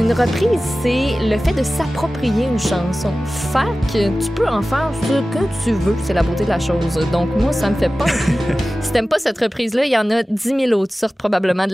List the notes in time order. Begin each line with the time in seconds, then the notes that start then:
Already playing: F1 F2 C3 F3 A3 C4 F4
0.06 C4 F4 A4
0.24 F2 F3 A3 C4 F4, snare, ride
0.29 A4
0.64 D2 F3 A3 C4 F4 A4, ride
1.04 C#2 F3 A3 C4 F4, ride
1.08 A4
1.24 C4 F4 A4
1.44 D2 D3 A3 D4 F#4 A4, kick, ride
1.84 D2 D3 A3 D4 F#4 A4, ride
2.23 D2 D3 A3 D4 F#4, ride
2.27 A4
2.43 D4 F#4 A4
2.63 D2 D3 A3 D4 F#4 A4, snare, ride
3.02 D2 D3 A3 D4 F#4, ride
3.07 A4
3.42 D2 A3 D4 F#4 A4, ride
3.62 D4 F#4 A4
3.82 A1 A2 E3 A3 C#4 E4 A4, kick, ride
4.22 A2 E3 A3 C#4 E4, ride
4.26 A4
4.60 A1 E3 A3 C#4 E4 A4, ride
4.80 A3 C#4 E4 A4
4.99 A2 E3 A3 C#4 E4 A4, snare, ride
5.40 G1 E3 A3 C#4 E4 A4, ride
5.79 C#2 A3 C#4 E4 A4, ride
5.99 A3 C#4 E4 A4
6.18 C2 C3 E3 G3 C4 E4 C5, kick, snare
6.42 snare
6.57 C2 C3 E3 G3 C4 E4 C5
6.81 snare
6.98 C2 E3 G3 C4 E4 C5, snare
7.18 G3 C4 E4 C5
7.38 C2 C3 E3 G3 C4 E4 C5, kick, snare
7.60 snare
7.76 C2 E3 G3 C4 E4 C5
8.00 snare
8.17 C2 G3 C4 E4 C5, snare
8.22 G3
8.37 G3 C4 E4 C5, snare
8.57 G1 G3 B3 D4 A4 B4, snare, floor tom, ride bell